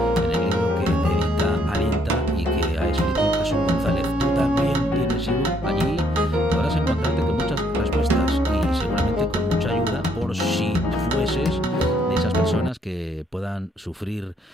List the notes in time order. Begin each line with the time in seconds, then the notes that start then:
Already playing: A#1 G#3 A#3 C4 A#4
0.00 C#4 F4
0.16 high conga, high timbale, low timbale
0.33 F2 G#3 C4 C#4 F4, high conga, high timbale
0.51 A#3 A#4, high conga, high timbale
0.68 G#3 C4 C#4 G4, high conga
0.82 C4 C5
0.86 D#2 C#4 C#5, high conga, high timbale, low timbale
1.02 G#3 C4 C#4 G#4, high conga
1.22 high conga, high timbale
1.38 F#3 A#3 C#4 F4, high conga, high timbale
1.57 high conga, low timbale
1.74 D2 F#3 A#3 C#4 F4, high conga, high timbale
1.92 high conga, high timbale
2.09 D2 G#3 A3 C4 F#4, high conga, high timbale
2.27 C#2, high conga, low timbale
2.44 G#3 A3 C4 F#4, low timbale
2.63 high conga, high timbale
2.79 G#3 C4 D#4 F4, high conga
2.98 C4 C5, high conga, high timbale, low timbale
3.15 G#1 G#3 C4 D#4 F4 D#5, high conga, high timbale
3.33 high conga, high timbale
3.49 G#3 C4 C#4 D#4 F4 C#5, high conga
3.69 A#1, high conga, high timbale, low timbale
3.85 G#3 C4 C#4 D#4 G4 C#5, high conga
4.04 high conga, high timbale
4.20 G#3 C4 C#4 F4, high conga, high timbale
4.39 high conga, low timbale
4.56 A1 G#3 C4 C#4 F4, high conga, high timbale
4.75 high conga, high timbale
4.90 G3 B3 C#4 F#4, high conga
5.09 G#1, high conga, high timbale, low timbale
5.26 G3 B3 C#4 F#4
5.45 F3 F4, high conga, high timbale
5.62 F3 G3 A#3 C4 D#4 G4, high conga
5.80 high conga, high timbale, low timbale
5.97 D#2 F3 A#3 C4 D#4, high conga, high timbale
6.16 G#3 G#4, high conga, high timbale
6.32 F3 A#3 C4 F4 A#4, high conga
6.50 D#2, high conga, high timbale, low timbale
6.67 F3 A#3 C4 D#4, high conga
6.85 C4 C5, high conga, high timbale
6.95 A3 A4
7.02 F#3 A#3 C#4 F4 A#4, high conga, high timbale
7.22 high conga, low timbale
7.38 G#1 F#3 A#3 C#4 F4 A#4, high conga, high timbale
7.57 G#3 G#4, high conga, high timbale
7.74 C2 F#3 A#3 C4 D#4, high conga, high timbale
7.92 C#2 A#3, high conga, high timbale
8.09 F#3 A#3 C4 F4, high conga, low timbale
8.27 F3 G#3 C4 C#4 D#4, high timbale
8.45 F3 G#3 C4 D#4 F4, high conga, high timbale
8.63 C4, high conga
8.80 G#1 A#3, high conga, high timbale
8.88 F3 G#3 C4 D#4
8.98 high conga, low conga, high timbale
9.16 G#3, high conga
9.33 F#1 G#3, high conga, high timbale, low timbale
9.50 F3 G#3 C4 D#4, high conga, high timbale
9.68 E3 G#3 A#3 D#4, high conga
9.87 high conga, high timbale
10.04 high conga, high timbale
10.21 F#2, high conga
10.38 E3 G#3 A#3 C4, high conga, high timbale
10.58 high conga
10.74 B1, high conga, high timbale, low timbale
10.82 E3 G#3 A#3 D#4
10.92 E3 G#3 A#3 D#4
11.10 D#3 F#3 G#3 C#4, high conga, high timbale
11.27 D#3 F#3 G#3 C#4, high conga, high timbale
11.46 high conga
11.63 B2, high conga, high timbale
11.72 D#3 F#3 G#3 C#4
11.81 B3, high conga, low conga, high timbale
11.99 high conga
12.16 F2, high conga, high timbale, low timbale
12.33 D#3 F#3 G#3 A3 C#4, high conga, high timbale
12.51 D#3 F#3 A3 C4, high conga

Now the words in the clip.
en el libro que edita Alienta y que ha escrito Asun González. Tú también tienes Sibo, allí podrás encontrarte con muchas respuestas respuestas y seguramente con mucha ayuda por si fueses de esas personas que puedan sufrir,